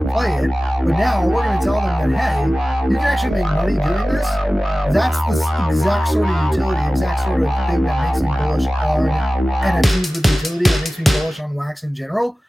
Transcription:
<<
  \new Staff \with { instrumentName = "Wobble bass" } { \clef bass \time 4/4 \key c \minor \tempo 4 = 147 c,1 | c,1 | g,,1 | ees,1 |
c,1 | c,1 | r1 | }
  \new DrumStaff \with { instrumentName = "Drums" } \drummode { \time 4/4 r4 r4 r4 r4 | r4 r4 r4 r4 | r4 r4 r4 r4 | r4 r4 r4 r4 |
r4 r4 r4 r4 | r4 r4 r4 r4 | <hh bd sn>8 hh16 hh16 <hh bd sn>8 hh8 <hh bd sn>8 hh8 <hh bd sn>4 | }
>>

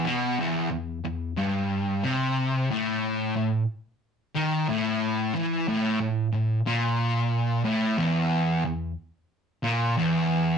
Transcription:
\new Staff \with { instrumentName = "Distorted electric guitar" } { \clef bass \time 4/4 \key a \dorian \tempo 4 = 91 b,8 e,8 e,8 e,8 g,4 c4 | a,4 a,8 r4 dis8 a,4 | e8 a,8 a,8 a,8 ais,4. a,8 | e,4 e,8 r4 ais,8 e,4 | }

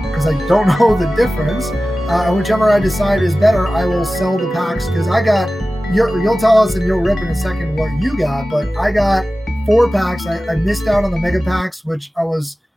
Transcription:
<<
  \new Staff \with { instrumentName = "Soft synth lead" } { \time 4/4 \key a \major \tempo 4 = 124 cis''4 fis''4 e''8. d''8. cis''8~ | cis''4. r2 r8 | cis''4 b'4 a'4 cis''8 a'8~ | a'2. r4 |
r1 | r1 | }
  \new Staff \with { instrumentName = "Synth texture" } { \time 4/4 \key a \major <b cis'''>1~ | <b cis'''>1~ | <b cis'''>1~ | <b cis'''>1 |
r1 | r1 | }
  \new Staff \with { instrumentName = "Ambient pad" } { \time 4/4 \key a \major <cis a fis' a'>1~ | <cis a fis' a'>1~ | <cis a fis' a'>1~ | <cis a fis' a'>1 |
r1 | r1 | }
  \new Staff \with { instrumentName = "Vibraphone" } { \time 4/4 \key a \major a'16 r16 cis'16 a'16 fis''16 r16 fis16 r16 cis'16 fis16 a16 fis16 fis'16 cis''16 a'16 r16 | cis'16 a'16 fis''16 r16 fis16 r16 cis'16 fis16 a16 fis16 fis'16 cis''16 a'16 r16 cis'16 a'16 | fis''16 r16 fis16 r16 cis'16 fis16 a16 fis16 fis'16 cis''16 a'16 r16 cis'16 a'16 fis''16 r16 | fis16 r16 cis'16 fis16 a16 fis16 fis'16 cis''16 a'16 r16 cis'16 fis16 fis16 cis'16 cis''16 r16 |
a16 r16 cis'16 a16 b16 a16 e'16 b'16 a'16 r16 cis'16 a'16 cis''16 r16 a16 r16 | cis'16 a16 b16 a16 e'16 b'16 a'16 r16 cis'16 a'16 cis''16 r16 a16 r16 cis'16 a16 | }
  \new Staff \with { instrumentName = "FM bass" } { \clef bass \time 4/4 \key a \major fis,,4. r16 fis,,8. fis,,4 b,,8~ | b,,4.~ b,,16 fis,,8. fis,8. a,,8.~ | a,,8. r4 fis,,16 fis,4. fis,,8~ | fis,,4.~ fis,,16 fis,,8. e,,8 b,,4 |
a,,4. r16 a,,8. a,,4 cis,8~ | cis,4.~ cis,16 a,,8. e,,8. cis,8. | }
>>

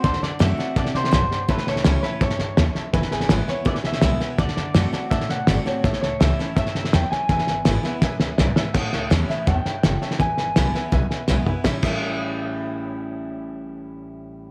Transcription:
<<
  \new Staff \with { instrumentName = "Upright piano" } { \time 4/4 \key e \dorian \tempo 4 = 165 <d'' fis'' a''>8 <d'' fis'' a''>8 <d'' fis'' a''>8 <d'' fis'' a''>8 <d'' fis'' a''>8 <d'' fis'' a''>8 <d'' fis'' a''>8 <d'' fis'' a''>8 | <cis'' e'' a''>8 <cis'' e'' a''>8 <cis'' e'' a''>8 <cis'' e'' a''>8 <cis'' e'' a''>8 <cis'' e'' a''>8 <cis'' e'' a''>8 <cis'' e'' a''>8 | <b' e'' gis''>8 <b' e'' gis''>8 <b' e'' gis''>8 <b' e'' gis''>8 <b' e'' gis''>8 <b' e'' gis''>8 <b' e'' gis''>8 <b' e'' gis''>8 | <d'' fis'' a''>8 <d'' fis'' a''>8 <d'' fis'' a''>8 <d'' fis'' a''>8 <d'' fis'' a''>8 <d'' fis'' a''>8 <d'' fis'' a''>8 <d'' fis'' a''>8 |
<cis'' e'' a''>8 <cis'' e'' a''>8 <cis'' e'' a''>8 <cis'' e'' a''>8 <cis'' e'' a''>8 <cis'' e'' a''>8 <cis'' e'' a''>8 <cis'' e'' a''>8 | <b' e'' gis''>8 <b' e'' gis''>8 <b' e'' gis''>8 <b' e'' gis''>8 <b' e'' gis''>8 <b' e'' gis''>8 <b' e'' gis''>8 <b' e'' gis''>8 | <cis'' e'' a''>8 <cis'' e'' a''>8 <cis'' e'' a''>8 <cis'' e'' a''>8 <cis'' e'' a''>8 <cis'' e'' a''>8 <cis'' e'' a''>8 <cis'' e'' a''>8 | <b' e'' gis''>8 <b' e'' gis''>8 <b' e'' gis''>8 <b' e'' gis''>8 <b' e'' gis''>8 <b' e'' gis''>8 <b' e'' fis'' gis''>8 <b' e'' gis''>8 |
<cis'' e'' a''>8 <cis'' e'' a''>2.~ <cis'' e'' a''>8~ | <cis'' e'' a''>1 | }
  \new Staff \with { instrumentName = "Clean electric guitar" } { \time 4/4 \key e \dorian c''8 d''8 e''4 d''8 c''4. | b'8 cis''4 b'8 cis''4. r8 | b'8 gis'8 b'8 cis''8 d''8 e''4. | d''2 e''8 fis''8 d''8 cis''8~ |
cis''8 cis''8 e''4 e''4 g''8 gis''8~ | gis''2. d''8 e''8 | fis''8 e''4 e''8 g''2 | gis''2. r4 |
e''8 e''2.~ e''8~ | e''1 | }
  \new Staff \with { instrumentName = "Steel-string acoustic guitar" } { \time 4/4 \key e \dorian << { r4 <d a c' fis'>8 <c' fis'>8 r2 | r4 <e g cis' e'>8 <cis' e'>8 r2 | r4 <d gis b e'>8 <b e'>8 r4 <d gis b e'>8 <b e'>8 | r4 <d a c' fis'>8 <c' fis'>8 r4 <d a c' fis'>8 <c' fis'>8 |
r4 <e g cis' e'>8 <cis' e'>8 r2 | r4 <d gis b e'>8 <b e'>8 r2 | r4 <e g cis' e'>8 <cis' e'>8 r2 | r4 <d gis b e'>8 <b e'>8 r4 <d gis b e'>8 <b e'>8 |
<a, e g cis' e'>8 <a, e g cis' e'>2.~ <a, e g cis' e'>8~ | <a, e g cis' e'>1 | } \\ { d2 c4 g,4 | a,2 g,4 fis,4 | e,2 b,2 | d2 a,2 |
a,2 g,4 fis,4 | e,2 fis,4 gis,4 | a,2 g,4 fis,4 | e,2 b,2 |
r1 | r1 | } >> }
  \new Staff \with { instrumentName = "Upright bass" } { \clef bass \time 4/4 \key e \dorian d,8 fis,8 fis,8 r8 a,8 c8 b,,8 r8 | a,,8 cis,8 cis,8 r8 e,8 g,8 dis,8 r8 | e,,8 gis,,8 gis,,8 r8 b,,8 d,8 b,,8 r8 | d,8 fis,8 fis,8 r8 a,8 c8 g,,8 r8 |
a,,8 cis,8 cis,8 r8 e,8 g,8 e,8 r8 | e,,8 gis,,8 gis,,8 r8 b,,8 d,8 b,,8 r8 | a,,8 cis,8 e,8 r8 e,8 r8 fis,,8 r8 | e,,8 gis,,8 b,,8 r8 b,,8 r8 b,,8 r8 |
a,,8 a,,2.~ a,,8~ | a,,1 | }
  \new DrumStaff \with { instrumentName = "Drums" } \drummode { \time 4/4 <bd sn>16 sn16 sn8 <hhp sn>8 sn8 <bd sn>16 sn16 sn16 sn16 <hhp sn>8 sn8 | <bd sn>16 sn16 sn16 sn16 <hhp sn>8 sn8 <bd sn>16 sn16 sn8 <hhp sn>8 sn8 | <bd sn>16 sn16 sn16 sn16 <hhp sn>8 sn8 <bd sn>16 sn16 sn16 sn16 <hhp sn>8 sn8 | <bd sn>16 sn16 sn8 <hhp sn>8 sn8 <bd sn>16 sn16 sn8 <hhp sn>8 sn8 |
<bd sn>16 sn16 sn8 <hhp sn>8 sn8 <bd sn>16 sn16 sn16 sn16 <hhp sn>8 sn8 | <bd sn>16 sn16 sn8 <hhp sn>8 sn8 <bd sn>8 sn8 <hhp sn>8 sn8 | <cymc bd sn>8 sn8 <hhp sn>8 sn8 <bd sn>8 sn8 <hhp sn>8 sn16 sn16 | <bd sn>8 sn8 <hhp sn>8 sn8 <bd sn>8 sn8 <hhp sn>8 tomfh8 |
<bd sn>8 <cymc bd>8 r4 r4 r4 | r4 r4 r4 r4 | }
>>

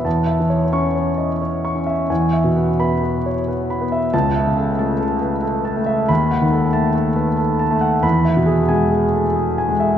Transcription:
<<
  \new Staff \with { instrumentName = "Grand piano" } { \time 3/4 \key e \major \tempo 4 = 91 << { r4 cis'''8 r4. | r4 b''8 r4. | a''8 r2 r8 | b''8 r2 r8 |
b''8 r2 r8 | } \\ { \tuplet 3/2 { a''8 e''8 cis''8~ cis''8 cis''8 dis''8 cis''8 cis'''8 e''8 } | \tuplet 3/2 { gis''8 e''8 b'8~ b'8 b'8 cis''8 b'8 b''8 e''8 } | \tuplet 3/2 { r8 e''8 a'8 a''8 a'8 b'8 a'8 a''8 e''8 } | \tuplet 3/2 { r8 fis''8 a'8 a''8 a'8 b'8 a'8 a''8 fis''8 } |
\tuplet 3/2 { r8 e''8 gis'8 gis''8 gis'8 a'8 gis'8 gis''8 e''8 } | } >> }
  \new Staff \with { instrumentName = "Grand piano" } { \clef bass \time 3/4 \key e \major e,8 e8 cis'4 r8 cis'8 | e,8 b,8 b4 r8 b8 | cis,8 cis8 a4 r8 a8 | dis,8 dis8 a4 r8 a8 |
e,8 b,8 gis4 r8 gis8 | }
>>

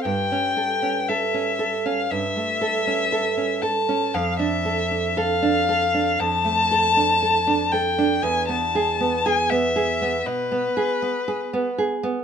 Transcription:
<<
  \new Staff \with { instrumentName = "Violin" } { \time 4/4 \key d \dorian \tempo 4 = 59 g''4 e''8. f''16 e''4. a''8 | f''16 e''8. f''4 a''4. g''8 | gis''16 a''8. gis''16 e''8. b'4. r8 | }
  \new Staff \with { instrumentName = "Nylon-string guitar" } { \time 4/4 \key d \dorian g,16 cis'16 a'16 cis'16 a'16 cis'16 a'16 cis'16 g,16 a16 a'16 cis'16 a'16 cis'16 a'16 cis'16 | f,16 d'16 a'16 d'16 a'16 d'16 a'16 d'16 f,16 a16 a'16 d'16 a'16 d'16 a'16 d'16 | e,16 b16 gis'16 b16 gis'16 b16 gis'16 b16 b,16 b16 gis'16 b16 gis'16 b16 gis'16 b16 | }
>>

